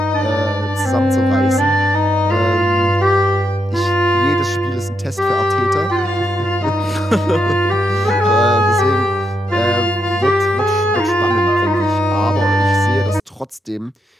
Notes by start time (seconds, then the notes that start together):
Already playing: G2 D#5
0.12 D4 D#5
0.23 D4 D5
0.30 D4
0.37 D4
0.45 D4
0.53 D4
0.60 D4
0.66 D4 D5
0.75 D4
0.85 C4 C5
1.39 C5
1.57 D4 D5
1.94 D#4 D#5
2.30 F4 F5
3.01 G4 G5
3.74 F4 F5
5.16 G2 G4 G5
5.73 G5
5.90 F4 F5
5.98 F4
6.07 F4
6.13 F4
6.20 F4
6.27 F4
6.35 F4
6.44 F4 F5
6.50 F4
6.62 D#4 D#5
6.71 D#4
6.76 D#4
6.84 D#4
6.92 D#4
6.98 D#4
7.06 D#4
7.14 D#4 D#5
7.22 D#4
7.34 F4 F5
7.69 G4 G5
8.05 G#4 G#5
8.10 B4
8.20 G#4 G#5
8.78 G4 G5
9.50 F4 F5
9.58 F4
9.64 F4
9.74 F4
9.81 F4
9.87 F4
9.95 F4
10.02 F4 F5
10.10 F4
10.22 G4 G5
10.59 G#4 G#5
10.94 G2 F4 F5
11.00 D#4
11.09 F4 F5
11.30 G5
11.38 F5
11.47 D#5
11.56 F5
11.65 D#4 D#5
11.74 F4
11.79 D#4 D#5
12.36 D5
12.40 D4
13.08 D#5
13.14 D#4